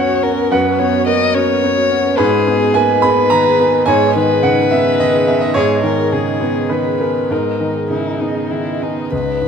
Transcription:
0.00 0.47 F#2 medium
0.00 0.54 B3 medium
0.00 2.20 B3 medium
0.00 0.23 C#4 medium
0.00 2.16 C#4 medium
0.00 2.20 F#4 medium
0.00 0.24 C#5 medium
0.00 0.47 F#5 medium
0.00 0.54 G#5 medium
0.08 0.17 F#4 medium
0.23 0.68 C#4 soft
0.23 0.53 A#4 medium
0.23 0.32 F#5 medium
0.37 0.46 B4 medium
0.51 2.15 F#2 medium
0.51 0.59 F#4 medium
0.51 0.80 B4 medium
0.51 1.04 F#5 medium
0.65 0.74 B4 medium
0.79 1.25 B3 medium
0.79 1.06 C#5 medium
0.79 0.88 F#5 medium
0.93 1.02 F#4 medium
1.06 1.35 A#3 medium
1.06 1.86 A#4 medium
1.06 1.16 C#5 medium
1.06 1.35 D#5 medium
1.22 1.30 C#5 medium
1.34 1.79 C#4 soft
1.34 1.43 F#4 loud
1.34 2.20 C#5 medium
1.49 1.58 B4 medium
1.63 2.08 B3 medium
1.63 1.71 C#5 medium
1.77 1.85 F#4 medium
1.91 2.19 C#4 medium
1.91 2.00 F#5 medium
2.06 2.14 B4 medium
2.18 3.83 G#2 medium
2.18 7.30 D#4 medium
2.18 2.76 G#4 medium
2.18 2.28 G#4 loud
2.18 7.30 G#4 medium
2.18 2.71 B4 loud
2.18 7.30 D#5 medium
2.33 2.42 B4 medium
2.47 2.92 B3 medium
2.47 2.56 G#5 medium
2.61 2.69 G#4 loud
2.74 3.03 A#3 medium
2.74 3.87 B4 medium
2.74 2.84 D#5 medium
2.74 3.01 G#5 loud
2.90 2.98 D#5 medium
3.02 3.48 B3 medium
3.02 3.12 G#4 loud
3.02 3.29 B5 loud
3.17 3.26 B4 medium
3.30 3.77 D#3 medium
3.30 3.83 A#5 loud
3.45 3.54 G#4 loud
3.59 4.04 B3 medium
3.59 3.68 G#5 medium
3.74 3.82 B4 medium
3.86 5.52 G#2 medium
3.86 3.96 G#4 loud
3.86 4.15 C#5 medium
3.86 4.39 G#5 loud
4.02 4.10 B4 medium
4.15 4.61 D#3 medium
4.15 5.53 B4 loud
4.15 4.24 G#5 medium
4.30 4.38 G#4 loud
4.43 4.72 C#3 medium
4.43 4.52 D#5 medium
4.43 4.69 F#5 loud
4.71 5.17 B3 medium
4.71 4.80 G#4 medium
4.71 4.98 E5 loud
4.99 5.45 D#3 medium
4.99 5.08 D#5 medium
4.99 5.26 D#5 medium
5.13 5.22 G#4 medium
5.27 5.73 B3 soft
5.27 5.41 E5 medium
5.27 5.36 G#5 medium
5.41 5.50 B4 medium
5.41 5.54 D#5 medium
5.54 7.26 G#2 medium
5.54 5.64 G#4 medium
5.54 5.83 G#4 medium
5.54 6.66 C#5 loud
5.69 5.78 B4 medium
5.83 6.30 D#3 medium
5.83 6.14 A#4 medium
5.83 5.93 G#5 medium
5.98 6.07 G#4 medium
6.12 6.42 C#3 soft
6.12 6.74 G#4 medium
6.12 6.22 D#5 medium
6.41 6.88 B3 soft
6.41 6.50 G#4 medium
6.56 6.65 B4 soft
6.69 7.18 D#3 soft
6.69 6.98 B4 medium
6.69 7.33 B4 medium
6.84 6.94 G#4 medium
6.99 7.48 B3 soft
6.99 7.28 A#4 medium
6.99 7.09 G#5 soft
7.15 7.24 B4 soft
7.29 9.08 G#2 medium
7.29 9.08 D#4 medium
7.29 7.85 D#4 medium
7.29 7.39 G#4 medium
7.29 9.08 G#4 medium
7.29 7.87 A#4 medium
7.29 9.08 D#5 medium
7.44 7.54 B4 soft
7.59 8.08 D#3 soft
7.59 7.69 G#5 soft
7.75 7.84 G#4 medium
7.90 8.20 C#3 soft
7.90 8.22 E4 medium
7.90 8.77 G#4 soft
7.90 8.00 D#5 soft
8.05 8.15 D#5 soft
8.20 8.69 B3 soft
8.20 8.53 D#4 soft
8.20 8.29 G#4 medium
8.36 8.45 B4 soft
8.51 9.00 D#3 soft
8.51 8.84 E4 medium
8.51 8.61 D#5 soft
8.66 8.76 G#4 medium
8.81 9.12 B3 soft
8.81 9.12 D#4 soft
8.81 8.91 G#5 soft
8.97 9.06 B4 soft
9.11 9.47 C#2 soft
9.11 9.20 C#4 medium
9.11 9.47 C#4 soft
9.11 9.47 G#4 medium
9.11 9.47 B4 medium
9.11 9.47 E5 medium
9.26 9.35 C#5 soft
9.41 9.47 G#2 soft
9.41 9.47 E4 soft

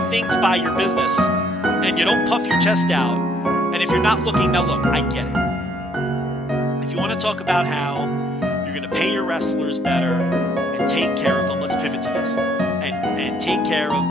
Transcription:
0.00 0.29 F#2 medium
0.00 0.21 C#5 medium
0.00 0.22 C#6 loud
0.23 0.30 G#6 medium
0.29 0.73 A#3 medium
0.29 0.73 C#4 medium
0.29 0.74 F#4 medium
0.29 0.64 F#5 medium
0.29 0.65 F#6 loud
0.66 0.77 D#6 medium
0.75 1.16 A#3 medium
0.75 1.16 C#4 medium
0.75 1.16 F#4 medium
0.75 0.96 C#5 medium
0.75 0.95 C#6 medium
0.97 1.18 C#5 medium
0.97 1.19 C#6 loud
1.18 1.63 F#2 medium
1.18 1.61 D#5 medium
1.18 1.64 D#6 loud
1.64 2.06 G#3 medium
1.64 2.07 B3 medium
1.64 2.07 D#4 medium
1.64 2.08 F#5 medium
1.64 2.10 F#6 loud
2.08 2.49 G#3 medium
2.08 2.49 B3 medium
2.08 2.49 D#4 medium
2.08 2.50 G#5 medium
2.08 2.52 G#6 loud
2.51 2.97 F2 medium
2.51 3.42 A#5 medium
2.51 3.46 A#6 loud
2.97 3.42 G#3 medium
2.97 3.42 C#4 medium
2.97 3.42 F4 medium
3.45 3.86 G#3 medium
3.45 3.86 C#4 medium
3.45 3.87 F4 medium
3.45 3.87 C#5 medium
3.45 3.90 C#6 loud
3.89 4.35 D#2 medium
3.89 4.32 F#3 medium
3.89 4.32 B3 medium
3.89 4.32 F#4 medium
3.89 4.33 B4 medium
3.89 4.36 B5 loud
4.34 4.83 C#2 medium
4.34 4.81 F#3 medium
4.34 4.81 A#3 medium
4.34 4.81 F#4 medium
4.34 4.58 D#5 medium
4.34 4.60 D#6 loud
4.59 4.83 C#5 medium
4.59 4.84 C#6 medium
4.84 5.35 C#2 medium
4.84 5.32 C#3 medium
4.84 5.33 B3 soft
4.84 5.33 G#4 soft
4.84 5.33 F5 medium
4.84 5.33 F6 loud
5.35 5.92 F#2 medium
5.35 5.89 F5 medium
5.35 5.93 F6 loud
5.94 6.45 C#3 soft
5.94 6.46 A#3 soft
5.94 6.46 F#4 medium
5.94 6.46 F#5 medium
5.94 6.49 F#6 medium
6.49 6.95 C#3 medium
6.49 6.95 A#3 medium
6.49 6.96 F#4 medium
6.49 6.99 D#5 medium
6.98 7.46 F#2 medium
6.98 7.46 C#5 medium
7.47 7.92 C#3 medium
7.47 7.92 A#3 soft
7.47 7.93 F#4 soft
7.47 7.96 F5 loud
7.96 8.39 C#3 medium
7.96 8.39 A#3 medium
7.96 8.39 F#4 medium
7.96 8.42 F#5 medium
8.42 8.90 F#2 medium
8.42 8.91 D#5 medium
8.92 9.37 G#3 soft
8.92 9.38 C4 soft
8.92 9.38 D#4 soft
8.92 9.41 C5 medium
9.40 9.81 G#3 medium
9.40 9.81 C4 medium
9.40 9.82 D#4 medium
9.85 10.30 F2 medium
9.85 9.96 F5 loud
9.96 10.07 D#5 medium
10.08 10.19 B4 medium
10.20 10.32 C#5 medium
10.32 10.76 G#3 soft
10.32 10.76 B3 soft
10.32 10.77 C#4 medium
10.32 10.56 D#5 loud
10.57 10.80 C#5 medium
10.79 11.21 G#3 medium
10.79 11.21 B3 medium
10.79 11.21 C#4 medium
10.79 11.02 F5 medium
11.02 11.24 D#5 loud
11.25 11.70 F#2 medium
11.25 11.71 C#5 loud
11.70 12.13 A#3 medium
11.70 12.13 C#4 medium
11.70 12.05 F#5 loud
12.05 12.16 D#5 medium
12.15 12.55 A#3 medium
12.15 12.55 C#4 medium
12.15 12.36 C#5 medium
12.37 12.59 C#5 medium
12.59 13.02 F#2 medium
12.59 12.92 D#5 loud
12.91 13.03 F5 medium
13.03 13.45 G#3 medium
13.03 13.45 B3 medium
13.03 13.46 D#4 medium
13.03 13.49 F#5 loud
13.48 13.89 G#3 medium
13.48 13.89 B3 medium
13.48 13.89 D#4 medium
13.48 13.92 G#5 loud
13.90 14.10 F2 medium
13.90 14.10 A#5 loud

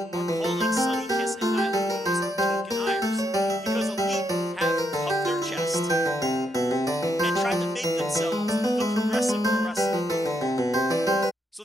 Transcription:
0.13 0.28 F3 medium
0.28 0.44 E3 medium
0.44 0.60 F3 medium
0.44 0.60 A4 medium
0.61 0.76 A3 medium
0.61 0.76 C5 medium
0.77 0.97 C4 medium
0.77 0.92 A#4 medium
0.93 1.09 A4 medium
1.09 1.29 A#3 medium
1.09 1.29 G4 medium
1.41 1.61 A3 medium
1.41 1.57 F4 medium
1.58 1.73 G4 medium
1.73 1.93 G3 medium
1.73 1.89 A4 medium
1.90 2.05 A#4 medium
2.06 2.25 F3 medium
2.06 2.21 C5 medium
2.22 2.37 D5 medium
2.38 2.58 G3 medium
2.38 2.58 C5 medium
2.71 2.90 A#3 medium
2.71 2.86 A#4 medium
2.87 3.02 G4 medium
3.02 3.22 A3 medium
3.02 3.17 A4 medium
3.19 3.34 C#5 medium
3.34 3.54 G3 medium
3.34 3.50 D5 medium
3.50 3.65 E5 medium
3.66 3.86 A3 medium
3.66 3.82 C#5 medium
3.81 3.97 D5 medium
3.98 4.18 G3 medium
3.98 4.13 E5 medium
4.13 4.29 C#5 medium
4.29 4.49 F3 medium
4.29 4.49 D5 medium
4.61 4.81 E3 medium
4.61 4.77 C5 medium
4.78 4.93 A#4 medium
4.93 5.56 D3 medium
4.93 5.09 A4 medium
5.10 5.25 G4 medium
5.25 5.41 F4 medium
5.42 5.57 E4 medium
5.57 5.73 E3 medium
5.57 5.73 E4 medium
5.74 5.89 F3 medium
5.74 5.90 E5 medium
5.90 6.05 E3 medium
5.90 6.10 G5 medium
6.06 6.22 D3 medium
6.22 6.42 C3 medium
6.22 6.42 F5 medium
6.55 6.70 B2 medium
6.55 6.75 E5 loud
6.71 6.86 C3 medium
6.87 7.03 D3 medium
6.87 7.07 D5 loud
7.03 7.18 E3 medium
7.20 7.35 F3 medium
7.20 7.39 C5 medium
7.36 7.51 G3 medium
7.52 7.71 F3 medium
7.52 7.71 D5 medium
7.84 7.99 E3 medium
7.84 8.04 F5 loud
8.00 8.15 D3 medium
8.15 8.31 E3 medium
8.15 8.35 E5 loud
8.32 8.48 G#3 medium
8.48 8.64 A3 medium
8.48 8.68 D5 medium
8.64 8.80 B3 medium
8.80 8.96 G#3 medium
8.80 9.00 E5 medium
8.96 9.12 A3 medium
9.13 9.29 B3 medium
9.13 9.33 D5 medium
9.29 9.44 G#3 medium
9.45 9.65 A3 medium
9.45 9.65 C5 medium
9.77 9.93 G3 medium
9.77 9.97 B4 medium
9.93 10.09 F3 medium
10.10 10.26 E3 medium
10.10 10.73 A4 medium
10.26 10.42 D3 medium
10.41 10.58 C3 medium
10.58 10.74 B2 medium
10.74 10.90 C3 medium
10.74 10.90 C5 medium
10.90 11.06 E3 medium
10.90 11.07 D5 medium
11.07 11.27 G3 medium
11.07 11.23 C5 medium
11.23 11.31 B4 medium

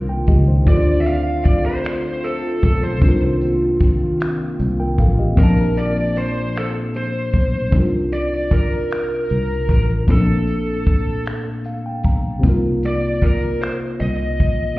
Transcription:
0.00 0.25 C2 medium
0.00 0.61 C3 medium
0.00 0.65 D#3 medium
0.00 0.63 A#3 medium
0.00 0.62 C4 medium
0.00 0.63 C4 medium
0.00 0.64 D4 medium
0.00 0.49 D#4 medium
0.00 0.66 F4 medium
0.00 0.10 A#4 medium
0.09 0.28 A#4 soft
0.09 0.27 G5 medium
0.27 0.64 C#2 medium
0.27 0.47 G4 medium
0.27 0.46 D#5 medium
0.27 kick medium
0.27 closed hi-hat medium
0.48 0.85 D#4 soft
0.48 0.70 C5 soft
0.61 2.95 D3 medium
0.61 2.97 D4 medium
0.66 2.59 D2 loud
0.66 3.00 D3 medium
0.66 3.00 A3 medium
0.66 3.00 C4 medium
0.66 2.98 F4 medium
0.66 5.34 F4 medium
0.66 2.99 A4 medium
0.66 1.01 D5 medium
0.66 kick loud
0.66 closed hi-hat medium
0.71 3.00 C5 medium
1.00 1.07 E5 medium
1.06 1.43 F5 medium
1.06 closed hi-hat medium
1.44 1.65 D5 loud
1.44 kick medium
1.44 closed hi-hat medium
1.66 2.26 C5 medium
1.85 finger snap loud
1.85 closed hi-hat medium
2.24 2.63 A4 medium
2.24 closed hi-hat soft
2.62 2.99 B1 medium
2.62 2.82 A4 medium
2.62 kick medium
2.62 closed hi-hat soft
2.83 3.19 C5 medium
2.98 5.31 C3 medium
2.98 5.32 C4 medium
2.98 kick loud
2.98 closed hi-hat medium
3.02 4.55 C2 medium
3.02 5.35 D#3 medium
3.02 7.69 A#3 medium
3.02 7.69 C4 medium
3.02 5.33 D4 medium
3.02 5.34 D#4 medium
3.07 5.36 F4 medium
3.07 4.21 A#4 medium
3.41 closed hi-hat soft
3.80 kick medium
3.80 closed hi-hat medium
4.20 finger snap loud
4.20 closed hi-hat medium
4.60 4.95 C2 medium
4.60 closed hi-hat soft
4.80 4.98 A#4 medium
4.80 4.98 G5 medium
4.98 5.34 A1 medium
4.98 5.18 A4 medium
4.98 5.18 F5 medium
4.98 kick medium
4.98 closed hi-hat soft
5.19 5.56 G4 medium
5.19 5.56 D#5 medium
5.33 7.66 A#2 medium
5.33 7.68 A#3 medium
5.37 7.30 A#1 loud
5.37 7.71 A#2 medium
5.37 7.71 F3 medium
5.37 7.69 C4 medium
5.37 7.70 D4 medium
5.37 5.79 A#4 medium
5.37 kick loud
5.37 closed hi-hat medium
5.43 7.72 A5 medium
5.77 6.17 D5 medium
5.77 closed hi-hat medium
6.16 6.57 C5 loud
6.16 closed hi-hat medium
6.56 6.68 A4 medium
6.56 finger snap loud
6.56 closed hi-hat medium
6.94 7.70 C5 medium
6.94 closed hi-hat soft
7.33 7.69 B1 medium
7.33 kick medium
7.33 closed hi-hat medium
7.69 10.02 C3 medium
7.69 10.03 C4 soft
7.69 10.04 D4 soft
7.69 kick loud
7.69 closed hi-hat medium
7.73 9.26 C2 medium
7.73 10.05 D#4 soft
7.77 10.06 F4 soft
7.77 10.07 A#4 medium
8.12 8.49 D5 medium
8.12 closed hi-hat medium
8.51 9.70 A#4 medium
8.51 kick medium
8.51 closed hi-hat medium
8.91 finger snap loud
8.91 closed hi-hat medium
9.29 9.66 C2 medium
9.29 closed hi-hat soft
9.69 10.05 A1 medium
9.69 9.82 A#4 medium
9.69 kick medium
9.69 closed hi-hat soft
10.04 12.37 A#2 medium
10.04 12.39 A#3 medium
10.04 kick medium
10.04 closed hi-hat medium
10.09 12.00 A#1 medium
10.09 12.40 C4 medium
10.09 12.41 D4 medium
10.09 11.23 A4 medium
10.14 12.42 A3 medium
10.47 closed hi-hat medium
10.86 kick medium
10.86 closed hi-hat soft
11.26 finger snap loud
11.26 closed hi-hat medium
11.64 11.84 F5 medium
11.64 closed hi-hat soft
11.86 12.04 G5 medium
12.04 12.40 B1 medium
12.04 12.41 A#5 medium
12.04 kick medium
12.04 closed hi-hat soft
12.39 14.73 C3 medium
12.39 14.74 C4 medium
12.43 13.97 C2 medium
12.43 14.75 A#3 medium
12.43 14.76 D#4 medium
12.43 kick medium
12.43 closed hi-hat medium
12.47 14.77 F4 medium
12.47 14.78 A#4 medium
12.83 13.25 D5 medium
12.83 closed hi-hat medium
13.21 13.59 A#4 medium
13.21 kick medium
13.21 closed hi-hat medium
13.61 13.72 C5 medium
13.61 finger snap loud
13.61 closed hi-hat medium
14.00 14.41 C2 medium
14.00 14.77 D#5 loud
14.00 closed hi-hat soft
14.40 14.75 A1 medium
14.40 kick medium
14.40 closed hi-hat soft
14.74 14.79 A#2 medium

